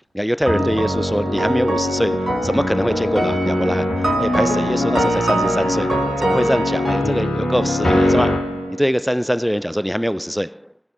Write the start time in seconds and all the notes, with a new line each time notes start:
0.46 F#1 F#2 D#5 A#5 D#6
0.63 C#3
0.78 F#3 C#5 A#5 C#6
0.94 A#3
1.08 C#4
1.24 F#4
1.38 C#4 A#4 F#5 A#5
1.55 A#3
1.68 C#4 C#5 A#5 C#6
1.83 F#4
1.97 A#3
2.13 F#3
2.26 B1 B4 F#5 B5
2.43 F#2
2.58 F#3
2.74 A#3
2.87 D#4
3.02 A#3
3.16 F#3 F#4 D#5 F#5
3.30 F#2
3.46 F#3
3.62 A#3
3.75 F#3
3.90 F#2
4.04 B1 D#5 B5 D#6
4.20 B2
4.34 F3 C#5 G#5 C#6
4.50 G#3
4.65 C#4
4.81 F4
4.95 A#1 A#4 F#5 A#5
5.14 A#2
5.28 F#3 D#5 A#5 D#6
5.44 A#3
5.60 C#4
5.76 F#4
5.90 C#2 C#5 A#5 C#6
6.06 C#3
6.22 F#3 A#4 F#5 A#5
6.38 A#3
6.56 C#4
6.71 F#4
6.85 C#2 G#4 F5 G#5
7.04 G#2
7.19 F3
7.35 B3
7.53 C#4
7.69 F4
7.84 F#1 C#2 F#3 A#3 C#4 F#4 F#5